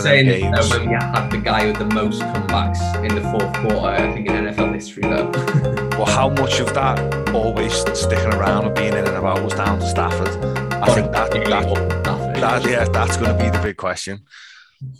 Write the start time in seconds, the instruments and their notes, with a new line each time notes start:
0.41 fingered electric bass F1, grand piano F3 F4 F5, high conga
0.56 grand piano G#3 G#4 C5, high conga, high timbale
0.71 high conga, high timbale, claves
0.85 fingered electric bass C2, grand piano F3 F4 F5
1.01 high conga, high timbale
1.16 grand piano G#3 G#4 C5, high conga, high timbale, claves
1.30 fingered electric bass A#1, high conga, high timbale
1.46 grand piano F3 F4 F5
1.60 high conga, high timbale, claves
1.75 grand piano G#3 G#4 A#4, high conga, high timbale
1.91 high conga, high timbale, claves
2.04 fingered electric bass A#2, grand piano G#3 G#4 A#4, high conga
2.20 grand piano F3 F4 F5, high conga, high timbale
2.34 fingered electric bass G2, grand piano G#3 G#4 A#4, high conga, high timbale
2.49 fingered electric bass F2, grand piano F3 F4 F5, high conga, high timbale, low timbale, claves
2.65 high conga
2.79 grand piano F3 F4 F5, high conga
2.94 grand piano G#3 G#4 C5, high conga, high timbale
3.09 high conga, high timbale, claves
3.23 fingered electric bass C2, grand piano F3 F4 F5
3.40 high conga, high timbale
3.53 grand piano G#3 G#4 C5, high conga, high timbale, claves
3.68 fingered electric bass A#1, high conga, high timbale
3.83 grand piano F3 F4 F5
3.97 fingered electric bass A#1, grand piano F4 G#4 A#4, high conga, high timbale, claves
4.27 fingered electric bass A#1, grand piano F4 G#4 A#4, high conga, high timbale, claves
4.57 fingered electric bass A#1, grand piano F4 G#4 A#4, high conga, high timbale, claves
5.02 fingered electric bass A#1, grand piano F4 G#4 A#4, high conga, high timbale, claves
5.18 grand piano F3 F4, kalimba F4 G#4, high bongo, high conga
5.33 kalimba G#4 C5, high conga, high timbale
5.47 grand piano G#3 G#4, high bongo, high conga, high timbale
5.62 fingered electric bass C2, grand piano C4 C5, kalimba G#4 C5
5.77 grand piano G#3 G#4, high bongo, high conga, high timbale
5.92 grand piano F4 F5, high conga, high timbale
6.07 fingered electric bass G1, kalimba C5 D#5, high bongo, low bongo, high conga, high timbale
6.22 grand piano C#4 C#5, high conga
6.37 kalimba A#4 C#5, high bongo, high conga, high timbale
6.52 grand piano A#3 A#4, kalimba G#4 C5, high bongo, high conga, high timbale
6.67 grand piano C#4 C#5, high bongo, high conga, high timbale
6.82 fingered electric bass C#2, grand piano F4 F5, high bongo, high conga
6.96 kalimba G4 A#4, high bongo, high conga, high timbale
7.12 grand piano C#4 C#5, high conga, high timbale
7.26 fingered electric bass A#1, high bongo, low bongo, high conga, high timbale
7.42 grand piano F4 F5, high bongo
7.57 grand piano F3 F4, kalimba F4 A#4, high bongo, high conga
7.71 kalimba A#4 C#5, high conga, high timbale
7.86 grand piano G#3 G#4, high bongo, high conga, high timbale
8.01 fingered electric bass F2, grand piano A#3 A#4, kalimba A#4 C#5
8.16 grand piano G#3 G#4, high bongo, high conga, high timbale
8.32 grand piano F4 F5, high conga, high timbale
8.46 fingered electric bass C2, kalimba A#4 D#5, high bongo, low bongo, high conga, high timbale, low timbale
8.61 grand piano C4 C5, high conga
8.76 kalimba A#4 C#5, high bongo, high conga, high timbale
8.91 grand piano A#3 A#4, kalimba G#4 C5, high bongo, high conga, high timbale
9.06 grand piano C4 C5, high bongo, high conga, high timbale
9.21 fingered electric bass G2, grand piano F4 F5, high bongo, high conga
9.36 kalimba G4 A#4, high bongo, high conga, high timbale
9.51 grand piano C4 C5, high conga, high timbale
9.66 fingered electric bass F2, high bongo, low bongo, high conga, high timbale
9.81 grand piano F4 F5, high bongo
9.96 grand piano F3 F4, kalimba F4 G#4, high bongo, high conga
10.11 kalimba G#4 C5, high conga, high timbale
10.26 grand piano G#3 G#4, high bongo, high conga, high timbale
10.41 fingered electric bass C2, grand piano C4 C5, kalimba G#4 C5
10.56 grand piano G#3 G#4, high bongo, high conga, high timbale
10.71 grand piano F4 F5, high conga, high timbale
10.85 fingered electric bass A#1, kalimba C5 D#5, high bongo, low bongo, high conga, high timbale, low timbale
11.00 grand piano A#3 A#4
11.15 kalimba A#4 C#5, high bongo, high conga, high timbale
11.30 grand piano G#3 G#4, kalimba G#4 C5, high bongo, high conga, high timbale
11.45 grand piano A#3 A#4, high bongo, high conga, high timbale
11.60 fingered electric bass F2, grand piano F4 F5, high bongo, high conga
11.75 kalimba F4 A#4, high bongo, high conga, high timbale
11.90 grand piano A#3 A#4, high conga, high timbale
12.04 fingered electric bass C2, high bongo, low bongo, high conga, high timbale
12.20 grand piano F4 F5, high bongo
12.34 grand piano F3 F4, kalimba C4 G4, high bongo, high conga
12.49 kalimba G#4 C5, high conga, high timbale
12.64 grand piano A#3 A#4, high bongo, high conga, high timbale
12.79 fingered electric bass F2, grand piano C4 C5, kalimba G#4 C5
12.94 grand piano A#3 A#4, high bongo, high conga, high timbale
13.09 grand piano F4 F5, high conga, high timbale
13.24 fingered electric bass F2, kalimba C5 D#5, high bongo, low bongo, high conga, high timbale
13.39 grand piano C4 C5, kalimba C5 F5, high conga
13.54 high bongo, high conga, high timbale